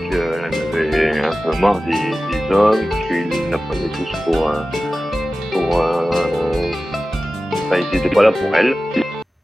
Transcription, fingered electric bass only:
0.00 F2
0.50 D2
0.62 A1
0.73 D2
0.83 D2
1.32 A1
1.52 D2
1.71 E2
2.01 D3
2.33 D2
2.53 E2
2.81 E2
3.32 D2
3.41 G1
3.52 D2
3.59 D2
4.10 G1
4.32 D2
4.51 C2
4.83 D3
5.12 D2
5.31 C2
5.62 C2
6.11 D2
6.22 D2
6.32 D2
6.41 D2
6.91 D2
7.13 D2
7.33 G2
7.62 D3
7.93 D2
8.11 G2
8.41 G2

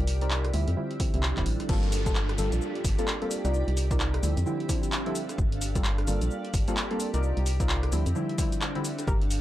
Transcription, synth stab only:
Already playing: C4 D#4 F4 A#4 D5
0.22 C4 D#4 F4 A#4 D5
0.54 D3 F3 G3 C4 E4
0.77 D3 F3 G3 C4 E4
1.00 D3 F3 G3 C4 E4
1.14 D3 F3 G3 C4 E4
1.37 D3 F3 G3 C4 E4
1.69 G3 A#3 C4 F4 A4
2.06 G3 A#3 C4 F4 A4
2.38 G3 A#3 C4 F4 A4
2.99 G3 A#3 C4 F4 A4
3.22 G3 A#3 C4 F4 A4
3.45 C4 D#4 F4 A#4 D5
3.91 C4 D#4 F4 A#4 D5
4.23 D3 F3 G3 C4 E4
4.46 D3 F3 G3 C4 E4
4.69 D3 F3 G3 C4 E4
5.06 D3 F3 G3 C4 E4
5.76 G3 A#3 C4 F4 A4
6.08 G3 A#3 C4 F4 A4
6.68 G3 A#3 C4 F4 A4
6.91 G3 A#3 C4 F4 A4
7.14 C4 D#4 F4 A#4 D5
7.60 C4 D#4 F4 A#4 D5
7.92 D3 F3 G3 C4 E4
8.15 D3 F3 G3 C4 E4
8.38 D3 F3 G3 C4 E4
8.75 D3 F3 G3 C4 E4

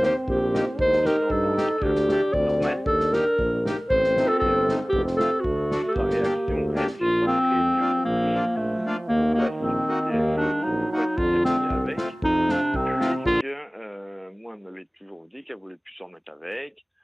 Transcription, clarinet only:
0.05 C5
0.30 G4
0.81 C5
1.06 A#4
1.31 A4
1.82 G4
2.33 D5
2.86 A4
3.14 A#4
3.90 C5
4.27 A4
4.39 A4
4.89 G4
5.17 A4
5.40 F#4
5.88 G4 A4
7.00 F4
7.27 C4
8.05 A#3
8.56 A3
9.08 A#3
9.34 A#3
9.59 C4
10.10 A#3
10.37 D4
10.63 D#4
10.92 D#4
11.17 F4
11.45 C4
12.25 D#4
12.51 D4
12.76 C4
13.26 F4

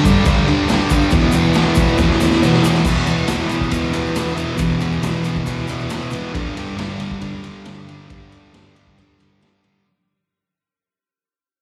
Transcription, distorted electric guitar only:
0.04 G2 D3 G3
0.25 G2 D3 G3
0.46 G2 D3 G3
0.68 G2 D3 G3
0.91 D3 G3
1.13 E2 B2 E3
1.33 B2 E3
1.55 E2 B2 E3
1.77 E2 B2 E3
1.98 E2 B2 E3
2.20 E2 B2 E3
2.41 E2 B2 E3
2.62 B2 E3
2.85 E2 B2 E3
3.06 B2 E3
3.28 E2 B2 E3
3.48 B2 E3
3.71 E2 B2 E3
3.92 B2 E3
4.35 B2 E3
4.56 E2 B2 E3
4.79 B2 E3
5.01 E2 B2 E3
5.24 B2 E3
5.45 E2 B2 E3
5.67 B2 E3
6.12 B2 E3
6.32 G2 D3 G3
6.56 D3 G3
6.77 G2 D3 G3
6.98 D3 G3
7.20 G2 D3 G3
7.43 D3 G3
7.87 D3 G3
8.08 G2 D3 G3
8.30 D3 G3
8.53 G2 D3 G3
8.75 D3 G3
8.97 G2 D3 G3
9.19 D3 G3
9.63 D3 G3

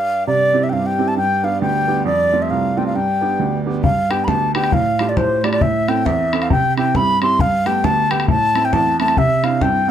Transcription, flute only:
Already playing: F5
0.27 D5
0.63 E5
0.69 F5 G5
0.86 G5
1.08 A5
1.18 G5
1.44 F5
1.62 G5
2.06 D5
2.42 E5
2.50 F5
2.78 G5
2.87 F5
2.96 G5
3.84 F5
4.11 G5
4.24 B5
4.29 A5
4.55 G5
4.73 F5
5.09 D5
5.17 C5
5.41 C5 D5
5.53 D5
5.62 E5
5.89 G5
6.06 E5
6.43 F5
6.52 G5
6.78 G5
6.96 B5
7.23 C6
7.41 F5
7.67 G5
7.85 A5
8.11 G5
8.30 A5
8.65 G5
8.73 A5
9.00 A5
9.18 E5
9.44 F5
9.62 G5

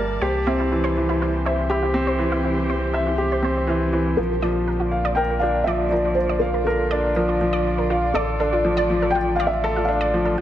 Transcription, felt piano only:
4.17 A#4
5.15 G5
5.39 F5
5.64 E5
5.88 D5
6.15 C5
6.39 A#4
6.64 A4
8.14 A4
9.10 G5
9.36 F5
9.47 E5
9.85 F5

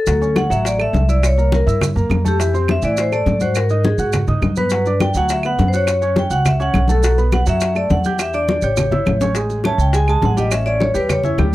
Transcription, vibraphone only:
Already playing: A4
0.37 F#5
0.51 E5
0.67 D5
0.81 E5
1.09 D5
1.26 C#5
1.54 A#4
2.28 G4
2.71 E5
2.85 D5
3.00 C5
3.13 D5
3.42 C5
3.56 A#4
3.85 G#4
4.58 B4
5.01 G5
5.17 F#5
5.32 E5
5.46 F#5
5.68 C5
5.76 C#5
6.19 G5
6.33 F#5
6.47 E5
6.62 F#5
6.91 A4
7.34 F#5
7.49 E5
7.77 D5
7.91 F#5
8.21 E5
8.34 D5
8.63 C#5
9.66 A5
9.81 G5
9.95 G#5
10.09 A5
10.25 F#5
10.39 D#5
10.53 E5
10.66 D5
10.81 C#5
10.96 B4
11.10 C#5
11.25 E4
11.39 G4

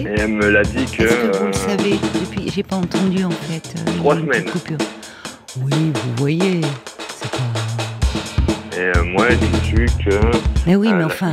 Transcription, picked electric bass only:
0.41 E1
1.00 E1
1.56 E1
1.91 E1
2.83 E1
3.41 D2
3.64 B1
4.10 E1
4.68 E1
5.25 E1
5.61 E1
6.53 E1
7.10 D2
7.33 E1
7.80 B1
8.38 E1
8.95 E1
9.31 E1
10.22 E1

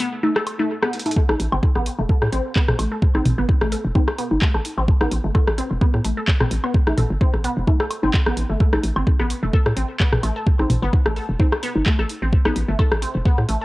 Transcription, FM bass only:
1.29 A1
1.39 A1
1.52 G1
1.75 A1
1.99 E1
2.22 A2
2.32 A1
2.68 A1
2.79 A1
3.15 A1
3.25 A1
3.38 G1
3.61 A1
3.85 E1
4.31 G1
4.54 A1
4.78 A1
5.01 A1
5.12 A1
5.24 G1
5.47 A1
5.71 E1
5.94 A2
6.05 A1
6.41 A1
6.51 A1
6.87 A1
6.98 A1
7.10 G1
7.34 A1
7.57 E1
8.03 G1
8.27 A1
8.37 A1
8.50 G1
8.73 A1
8.84 A1
8.96 G1
9.20 A1
9.43 E1
9.66 A2
9.77 A1
10.12 A1
10.23 A1
10.59 A1
10.70 A1
10.82 G1
11.06 A1
11.29 E1
11.75 G1
11.99 A1
12.22 A1
12.45 A1
12.56 A1
12.68 G1
12.92 A1
13.15 E1
13.38 A2
13.49 A1

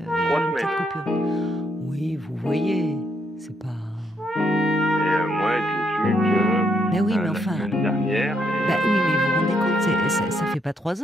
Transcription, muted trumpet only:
0.07 A#4
0.62 G4
4.19 A#4
5.30 G#4
6.13 F#4
8.36 C5
9.50 A#4
10.31 G#4

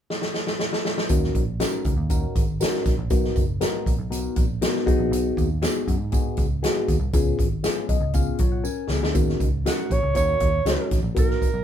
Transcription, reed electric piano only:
1.09 C#4 D#4 F#4 A#4
1.60 C#4 D#4 F#4 A#4
2.10 C#4 D#4 F#4 A#4
2.60 C#4 D#4 F#4 A#4
3.10 B3 D#4 F#4 A#4
3.60 B3 D#4 F#4 A#4
4.10 B3 D#4 F#4 A#4
4.61 B3 D#4 F#4 A#4
4.86 B3 D#4 F#4 G#4
5.62 B3 D#4 F#4 G#4
6.12 B3 D#4 F#4 G#4
6.63 B3 D#4 F#4 G#4
7.13 B3 C#4 F4 G#4
7.63 B3 C#4 F4 G#4
7.89 D#5
8.14 B3 C#4 F4 G#4 F5
8.39 F4 C#5
8.52 F#5
8.64 C#4 A#4 G#5
8.89 B3 G#4
9.14 C#4 D#4 F#4 A#4
9.65 C#4 D#4 F#4 A#4
10.15 C#4 D#4 F#4 A#4
10.65 C#4 D#4 F#4 C#5
11.15 B3 D#4 F#4 A#4

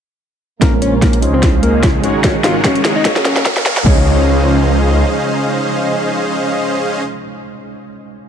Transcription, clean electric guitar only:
0.62 A#3 A#4
0.82 C#4 C#5
1.02 A#3 A#4
1.33 C4 C5
1.63 A#3 A#4
2.24 C#4 C#5
2.44 F4 F5
2.64 C#4 C#5
2.96 D#4 D#5
3.25 C#4 C#5
3.86 C#5

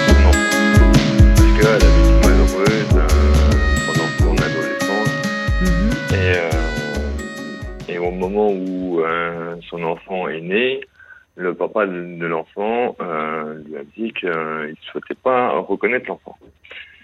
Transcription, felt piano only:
0.07 G#3 C#4 E4
0.72 G#3 C#4
0.80 E4
2.22 G#3 C#4 F#4
2.89 G#3 C#4 F#4
3.08 G#3 C#4
3.12 F#4
3.50 G#3 D#4 F#4
4.18 G#3 D#4 F#4
6.93 G#3 F#4 D#5
7.59 G#3 D#5
7.67 F#4
9.08 G#3 D#4 G#4
9.32 G#3 B4 D#5
9.75 G#3 F#4 D#5

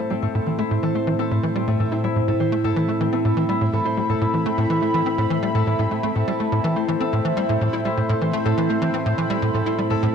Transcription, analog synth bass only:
0.11 G3
0.22 A2
0.35 A2
0.47 E3
0.59 A3
0.71 A2
0.83 E3
0.95 A3
1.07 E3
1.19 C4
1.31 A2
1.43 E3
1.56 G3
1.68 A2
1.80 A2
1.92 E4
2.04 G3
2.16 A2
2.28 A2
2.40 E3
2.52 A3
2.64 A2
2.76 E3
2.88 A3
3.01 E3
3.13 C4
3.25 A2
3.37 E3
3.49 G3
3.61 A2
3.73 A2
3.85 E4
3.97 G3
4.09 A2
4.21 A2
4.34 E3
4.46 A3
4.58 A2
4.70 E3
4.82 A3
4.94 E3
5.06 C4
5.18 A2
5.30 E3
5.43 G3
5.55 A2
5.67 A2
5.79 A2
5.91 A3
6.03 A3
6.15 A2
6.28 G3
6.40 A3
6.52 A2
6.64 E3
6.76 A3
6.88 E3
7.00 C4
7.13 A2
7.25 E3
7.37 G3
7.49 A2
7.61 A2
7.73 E4
7.85 G3
7.97 A2
8.09 A2
8.21 E3
8.33 A3
8.45 A2
8.57 E3
8.70 A3
8.82 E3
8.94 C4
9.06 A2
9.18 E3
9.30 G3
9.42 A2
9.54 A2
9.66 E4
9.78 G3
9.90 A2
10.03 A2

